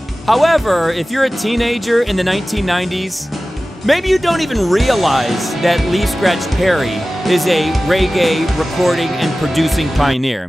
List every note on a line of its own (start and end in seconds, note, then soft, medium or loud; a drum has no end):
0.00 0.33 D3 medium
0.00 0.31 F#3 medium
0.00 0.10 A3 medium
0.09 0.32 A3 soft
0.09 0.33 D4 medium
0.09 0.34 F#4 medium
0.09 kick medium
0.09 closed hi-hat medium
0.22 0.50 B1 medium
0.33 0.56 F#3 medium
0.33 0.57 A3 medium
0.33 0.57 D4 medium
0.33 0.57 F#4 medium
0.33 snare medium
0.33 closed hi-hat medium
0.57 0.77 A1 medium
0.57 0.81 A2 medium
0.57 0.83 E3 medium
0.57 0.83 A3 medium
0.57 0.84 C#4 medium
0.57 0.84 A4 medium
0.57 kick medium
0.57 closed hi-hat medium
0.83 1.03 A1 medium
0.83 1.33 A2 medium
0.83 1.31 E3 medium
0.83 1.09 A3 medium
0.83 1.07 C#4 medium
0.83 1.06 A4 medium
0.83 closed hi-hat medium
1.07 1.33 A3 soft
1.07 1.33 C#4 medium
1.07 1.34 A4 medium
1.07 closed hi-hat soft
1.22 1.50 A2 medium
1.32 1.82 E3 medium
1.32 1.59 A3 medium
1.32 1.58 C#4 medium
1.32 snare medium
1.32 closed hi-hat medium
1.36 1.56 A4 medium
1.57 1.76 A2 medium
1.57 1.82 A3 medium
1.57 1.83 C#4 medium
1.57 1.84 A4 medium
1.57 kick medium
1.57 closed hi-hat soft
1.82 2.32 A2 medium
1.82 2.02 A2 medium
1.82 2.31 E3 medium
1.82 2.09 A3 medium
1.82 2.08 C#4 medium
1.82 2.07 A4 medium
1.82 closed hi-hat medium
2.07 2.32 A3 medium
2.07 2.33 C#4 medium
2.07 2.33 A4 medium
2.07 kick medium
2.07 closed hi-hat medium
2.21 2.40 C#2 medium
2.31 2.55 E3 medium
2.31 2.56 A3 medium
2.31 2.57 C#4 medium
2.31 2.57 A4 medium
2.31 snare medium
2.31 closed hi-hat medium
2.57 2.66 G1 medium
2.57 2.81 G2 medium
2.57 2.82 D3 medium
2.57 2.82 G3 medium
2.57 2.83 B3 medium
2.57 2.83 D4 medium
2.57 2.84 G4 medium
2.57 kick medium
2.57 closed hi-hat medium
2.81 3.02 E2 medium
2.81 3.32 G2 medium
2.81 3.32 D3 medium
2.81 3.10 G3 medium
2.81 3.09 B3 medium
2.81 3.08 D4 medium
2.81 3.07 G4 medium
2.81 closed hi-hat medium
3.07 3.33 B3 soft
3.07 3.34 D4 medium
3.07 3.34 G4 medium
3.07 closed hi-hat soft
3.11 3.32 G3 soft
3.20 3.48 D2 medium
3.32 3.59 G3 medium
3.32 3.58 B3 medium
3.32 3.58 D4 medium
3.32 3.57 G4 medium
3.32 snare medium
3.32 closed hi-hat medium
3.45 snare soft
3.57 3.66 G1 medium
3.57 3.82 G3 medium
3.57 3.83 B3 medium
3.57 3.84 D4 medium
3.57 3.84 G4 medium
3.57 kick medium
3.57 closed hi-hat medium
3.81 4.00 E1 medium
3.81 4.31 G2 medium
3.81 4.32 D3 medium
3.81 4.08 G3 medium
3.81 4.08 B3 medium
3.81 4.07 D4 medium
3.81 closed hi-hat medium
3.85 4.06 G4 medium
4.06 4.31 G3 medium
4.06 4.32 B3 medium
4.06 4.33 D4 medium
4.06 4.33 G4 medium
4.06 kick medium
4.06 closed hi-hat medium
4.19 4.47 G1 medium
4.30 4.79 G3 medium
4.30 4.80 B3 medium
4.30 4.80 D4 medium
4.30 snare loud
4.30 closed hi-hat medium
4.35 4.81 G4 medium
4.55 4.74 G2 medium
4.55 kick medium
4.55 closed hi-hat medium
4.80 4.89 A2 loud
4.80 5.29 A2 medium
4.80 5.28 E3 loud
4.80 5.07 A3 loud
4.80 5.06 C#4 loud
4.80 5.04 E4 medium
4.80 5.05 E4 loud
4.80 5.05 E5 loud
4.80 kick loud
4.80 crash loud
4.93 5.02 A2 medium
5.05 5.29 A3 medium
5.05 5.30 C#4 medium
5.05 5.30 E4 medium
5.05 5.51 F#4 medium
5.05 5.53 F#5 loud
5.18 5.45 A2 medium
5.29 5.78 E3 medium
5.29 5.55 A3 medium
5.29 5.53 C#4 medium
5.29 5.52 E4 medium
5.29 snare loud
5.29 open hi-hat medium
5.53 5.73 C#3 medium
5.53 5.79 A3 medium
5.53 5.79 C#4 medium
5.53 5.79 E4 medium
5.53 6.01 E4 medium
5.53 6.04 E5 loud
5.67 snare soft
5.78 6.28 A2 loud
5.78 5.97 C#3 medium
5.78 6.26 E3 loud
5.78 6.03 A3 loud
5.78 6.02 C#4 loud
5.78 6.01 E4 loud
5.78 kick loud
5.78 open hi-hat medium
6.02 6.31 A2 medium
6.02 6.27 E3 medium
6.02 6.27 A3 medium
6.02 6.27 C#4 medium
6.02 6.50 C#4 medium
6.02 6.28 E4 medium
6.02 6.49 C#5 medium
6.02 kick medium
6.06 6.26 A2 medium
6.26 6.50 A2 medium
6.26 6.51 E3 medium
6.26 6.51 A3 medium
6.26 6.51 C#4 medium
6.26 6.51 E4 medium
6.26 snare loud
6.26 open hi-hat medium
6.41 6.50 F#2 medium
6.52 6.90 G2 loud
6.52 6.75 G2 medium
6.52 6.76 D3 medium
6.52 6.77 G3 medium
6.52 6.77 B3 loud
6.52 6.78 D4 medium
6.52 kick loud
6.77 7.26 G2 loud
6.77 7.24 D3 loud
6.77 7.04 G3 loud
6.77 7.02 B3 loud
6.77 7.00 D4 loud
6.77 7.01 E4 medium
6.77 7.03 E5 medium
6.77 open hi-hat medium
7.01 7.20 G2 medium
7.01 7.25 G3 medium
7.01 7.25 B3 medium
7.01 7.26 D4 medium
7.01 7.48 F#4 medium
7.01 7.52 F#5 medium
7.25 7.74 D3 medium
7.25 7.52 G3 medium
7.25 7.35 G3 loud
7.25 7.50 B3 medium
7.25 7.48 D4 medium
7.25 snare loud
7.25 open hi-hat medium
7.38 7.57 G3 loud
7.50 7.74 G3 medium
7.50 7.75 B3 medium
7.50 7.76 D4 medium
7.50 7.96 G4 loud
7.50 7.97 G5 loud
7.63 7.73 E2 medium
7.63 snare soft
7.74 7.84 D2 loud
7.74 8.24 G2 loud
7.74 8.23 D3 loud
7.74 8.01 G3 loud
7.74 7.99 B3 loud
7.74 7.98 D4 loud
7.74 kick loud
7.74 open hi-hat medium
7.99 8.09 G2 medium
7.99 8.49 G2 medium
7.99 8.48 D3 medium
7.99 8.24 G3 medium
7.99 8.25 B3 medium
7.99 8.25 D4 medium
7.99 8.46 G4 medium
7.99 8.46 G5 loud
7.99 kick loud
7.99 snare soft
8.12 8.30 G2 loud
8.24 8.47 G2 loud
8.24 8.47 D3 medium
8.24 8.48 G3 medium
8.24 8.48 B3 medium
8.24 8.48 D4 medium
8.24 snare loud
8.24 open hi-hat medium
8.48 8.67 C2 medium
8.48 8.72 C3 medium
8.48 8.73 G3 medium
8.48 8.75 C4 medium
8.48 8.76 E4 medium
8.48 kick loud
8.48 crash loud
8.73 8.82 C2 loud
8.73 9.21 C3 loud
8.73 9.00 G3 loud
8.73 8.99 C4 loud
8.73 8.97 E4 medium
8.73 8.99 E4 loud
8.73 8.96 E5 loud
8.85 8.94 C3 medium
8.96 9.24 E4 medium
8.96 9.44 F#4 medium
8.96 9.44 F#5 loud
9.00 9.21 G3 medium
9.00 9.23 C4 medium
9.09 9.37 C3 loud
9.22 9.69 C3 medium
9.22 9.48 G3 loud
9.22 9.47 C4 medium
9.22 9.46 E4 loud
9.22 snare loud
9.22 open hi-hat medium
9.45 9.65 E2 medium
9.45 9.71 C4 medium
9.45 9.72 E4 medium
9.45 9.93 E4 medium
9.45 9.97 E5 loud
9.49 9.70 G3 medium
9.59 snare soft
9.71 9.90 E2 medium
9.71 10.13 C3 loud
9.71 9.97 G3 loud
9.71 9.96 C4 loud
9.71 9.96 E4 loud
9.71 kick loud
9.71 open hi-hat medium
9.94 10.13 C2 medium
9.94 10.13 C4 medium
9.94 10.13 E4 medium
9.94 10.13 C5 medium
9.94 kick loud
9.98 10.13 C3 medium
9.98 10.13 G3 medium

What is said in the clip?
However, if you're a teenager in the 1990s, maybe you don't even realize that Lee Scratch Perry is a reggae recording and producing pioneer.